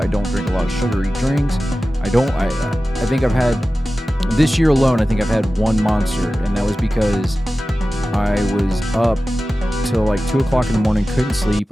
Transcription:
Already playing: E3 B3
0.02 E3, kick, closed hi-hat
0.14 E1, closed hi-hat
0.25 E1 B3, open hi-hat
0.37 E4 G4 B4, closed hi-hat
0.47 E4 G4 B4, kick, closed hi-hat
0.59 E1 F#3, closed hi-hat
0.70 E1, open hi-hat
0.82 B3, closed hi-hat, mid tom
0.92 E3, kick, closed hi-hat
1.04 E1, closed hi-hat
1.15 E1 B3, open hi-hat
1.27 closed hi-hat
1.37 kick, closed hi-hat
1.49 E1 F#3, closed hi-hat, mid tom
1.60 E1 E4 G4 B4, open hi-hat
1.72 B3, closed hi-hat, mid tom
1.83 E3, kick, closed hi-hat
1.94 E1, closed hi-hat
2.05 E1 B3, open hi-hat
2.17 E4 G4 B4, open hi-hat
2.28 E4 G4 B4, kick, closed hi-hat
2.40 E1 F#3, closed hi-hat
2.50 E1, open hi-hat
2.62 B3, closed hi-hat, mid tom
2.73 E3, kick, closed hi-hat, swell
2.85 E1, closed hi-hat
2.95 E1 B3, open hi-hat
3.07 closed hi-hat
3.18 kick, open hi-hat
3.30 E1 F#3, closed hi-hat, mid tom
3.40 E1 E4 G4 B4, open hi-hat
3.52 B3, closed hi-hat, mid tom
3.63 E3 B3, kick, closed hi-hat
3.75 E1, closed hi-hat
3.86 E1 B3, open hi-hat
3.98 E4 G4 B4, closed hi-hat
4.08 E4 G4 B4, kick, closed hi-hat
4.20 E1 F#3, closed hi-hat
4.31 E1, open hi-hat
4.43 B3, closed hi-hat, mid tom
4.53 E3, kick, closed hi-hat
4.65 E1, closed hi-hat
4.76 E1 B3, open hi-hat
4.88 closed hi-hat
4.98 kick, closed hi-hat
5.10 E1 F#3, closed hi-hat, mid tom
5.21 E1 E4 G4 B4, open hi-hat
5.33 B3, closed hi-hat, mid tom
5.43 E3, kick, closed hi-hat
5.55 E1, closed hi-hat
5.66 E1 B3, open hi-hat
5.78 E4 G4 B4, closed hi-hat
5.89 E4 G4 B4, kick, closed hi-hat
6.00 E1 F#3, closed hi-hat
6.11 E1, open hi-hat
6.23 B3, closed hi-hat, mid tom
6.34 E3, kick, closed hi-hat
6.46 E1, closed hi-hat
6.56 E1 B3, open hi-hat
6.68 closed hi-hat
6.79 kick, closed hi-hat
6.91 E1 F#3, closed hi-hat, mid tom
7.01 E1 E4 G4 B4, open hi-hat
7.13 B3, closed hi-hat, mid tom
7.24 E3, kick, closed hi-hat
7.36 E1, closed hi-hat
7.46 E1 B3, open hi-hat
7.58 E4 G4 B4, closed hi-hat
7.69 E4 G4 B4, kick, closed hi-hat
7.81 E1 F#3, closed hi-hat
7.92 E1, open hi-hat
8.03 B3, closed hi-hat, mid tom
8.14 E3, kick, closed hi-hat
8.26 E1, closed hi-hat
8.37 E1 B3, open hi-hat
8.49 closed hi-hat
8.59 kick, closed hi-hat
8.71 E1 F#3, closed hi-hat, mid tom
8.82 E1 E4 G4 B4, open hi-hat
8.94 B3, closed hi-hat, mid tom
9.04 E3, kick, closed hi-hat
9.16 E1, closed hi-hat
9.27 E1 B3, open hi-hat
9.39 E4 G4 B4, closed hi-hat
9.49 E4 G4 B4, kick, closed hi-hat
9.61 E1 F#3, closed hi-hat
9.72 E1, open hi-hat
9.84 B3, closed hi-hat, mid tom
9.95 E3, kick, closed hi-hat
10.06 E1, closed hi-hat
10.17 E1 E3, open hi-hat
10.29 E4, closed hi-hat
10.40 E3, kick, open hi-hat
10.52 E1 E3, closed hi-hat, mid tom
10.62 E1 E4 G4 B4, open hi-hat
10.74 F#3, closed hi-hat, mid tom
10.85 E3, kick, closed hi-hat, ride
10.97 E1, closed hi-hat
11.07 E1 B3, open hi-hat
11.19 E4 G4 B4, closed hi-hat
11.30 E4 G4 B4, kick, closed hi-hat, ride
11.42 E1 F#3, closed hi-hat
11.53 E1, open hi-hat

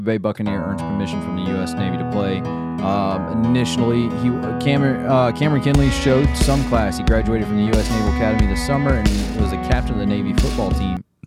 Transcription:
0.46 E2
0.79 E3
1.13 G#3
1.46 B3
1.77 B2
2.12 G#3
2.45 E3
2.78 G#3
3.11 E2
3.44 E3
3.78 G#3
4.10 B3
4.43 B2
4.76 G#3
5.10 E3
5.43 G#3
5.74 E2 C#4, kick, floor tom, crash
6.08 G#3 B3
6.24 floor tom
6.41 B3, kick, snare
6.74 F#4, floor tom
7.07 B2 G#3, kick, floor tom
7.42 G#3
7.67 A3
7.73 B3 E4, kick, snare
7.90 F#4
8.07 B3, floor tom
8.39 E2, kick, floor tom
8.73 G#3
8.89 floor tom
9.06 G#3 B3, kick, snare
9.32 G#3
9.39 F#3 F#4, floor tom
9.72 B2 G#3, kick, floor tom
10.07 G#3
10.38 F#4, kick, snare
10.71 B3, floor tom

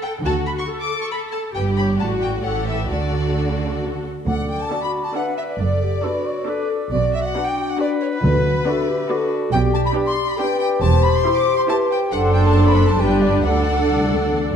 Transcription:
Already playing: A4
0.03 G5
0.23 D2 D3 F#4 A4 A5
0.47 B5
0.59 C#6
0.68 A4
0.80 D6
1.02 C#6
1.12 B5
1.32 A5
1.55 G1 G2 G4 B4 G5
1.77 C#5 B5
1.99 A1 A2 F#4 D5 A5
2.22 G5
2.43 A1 A2 G4 A4 C#5 F#5
2.66 B4 E5
2.89 D2 D3 F#4 A4 D5
4.27 D2 D3 A4 D5 F#5
4.49 G5
4.61 A5
4.71 D4 F#4 A4 D5
4.83 B5
5.04 A5
5.15 D4 A4 B4 D5 E5 F#5
5.37 E5
5.49 D5
5.60 F#1 F#2 A4 D5
5.83 G4
6.04 D4 F#4 A4 B4 D5
6.27 C#5
6.47 D4 A4 B4 D5
6.70 A4
6.91 B1 B2 F#4 D5
7.14 E5
7.25 F#5
7.36 D4 F#4 B4
7.48 G5
7.69 F#5
7.79 D4 F#4 B4 D5
8.01 C#5
8.13 B4
8.22 D2 D3 F#4
8.66 D4 F#4 A4 B4 E5
8.88 G4
9.10 D4 F#4 A4 B4 D5
9.52 B1 B2 G4 D5 G5
9.73 A5
9.85 B5
9.95 D4 G4 B4
10.07 C6
10.28 B5
10.38 D4 G4 B4 D5 G5
10.60 G5
10.81 E1 E2 G4 C5 A5
11.04 B5
11.15 C6
11.25 E4 G4 C5
11.36 D6
11.58 C6
11.68 E4 G4 B4 C5 A5
11.91 G5
12.12 F#1 F#2 D4 A4 C5 F#5
12.34 G5
12.46 A5
12.68 B5
12.89 A5
13.00 G1 G2 D4 G4 B4 G5
13.22 D5
13.44 D2 D4 A4 D5 F#5
13.92 C2
14.16 D2
14.28 E2
14.51 F#2

